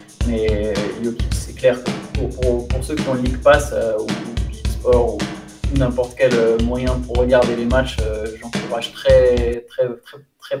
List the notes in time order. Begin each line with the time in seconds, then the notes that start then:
0.09 shaker
0.21 kick, closed hi-hat, shaker
0.37 shaker
0.48 kick, closed hi-hat
0.63 shaker
0.76 snare, clap, closed hi-hat, shaker
0.91 shaker
1.04 closed hi-hat, shaker
1.20 kick, shaker
1.31 kick, closed hi-hat, shaker
1.47 shaker
1.59 closed hi-hat, shaker
1.76 shaker
1.87 snare, clap, closed hi-hat, shaker
2.03 shaker
2.15 kick, closed hi-hat
2.31 shaker
2.43 kick, closed hi-hat, shaker
2.59 shaker
2.70 kick, closed hi-hat
2.86 shaker
2.98 snare, clap, closed hi-hat, shaker
3.13 shaker
3.25 kick, closed hi-hat, shaker
3.42 shaker
3.54 kick, closed hi-hat, shaker
3.70 shaker
3.81 closed hi-hat, shaker
3.98 shaker
4.09 snare, clap, closed hi-hat, shaker
4.25 shaker
4.37 kick, closed hi-hat, shaker
4.53 shaker
4.65 kick, closed hi-hat, shaker
4.80 shaker
4.93 kick, closed hi-hat, shaker
5.08 shaker
5.20 snare, clap, closed hi-hat, shaker
5.35 shaker
5.48 open hi-hat, shaker
5.63 kick, shaker
5.75 kick, closed hi-hat, shaker
5.91 shaker
6.03 closed hi-hat, shaker
6.20 shaker
6.31 snare, clap, closed hi-hat, shaker
6.47 shaker
6.59 kick, closed hi-hat
6.75 shaker
6.87 kick, closed hi-hat, shaker
7.02 shaker
7.15 kick, closed hi-hat
7.29 shaker
7.43 snare, clap, closed hi-hat, shaker
7.58 shaker
7.70 kick, closed hi-hat, shaker
7.86 shaker
7.98 kick, closed hi-hat, shaker
8.13 shaker
8.26 closed hi-hat, shaker
8.42 shaker
8.54 snare, clap, closed hi-hat, shaker
8.70 shaker
8.82 closed hi-hat
8.98 shaker
9.10 kick, closed hi-hat, shaker
9.25 shaker
9.37 kick, closed hi-hat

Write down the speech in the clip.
mais Jokic, c'est clair que pour, pour, pour, ceux qui ont le League Pass ou Beansport ou, ou n'importe quel euh, moyen pour regarder les matchs, euh, j'encourage très, très, très, très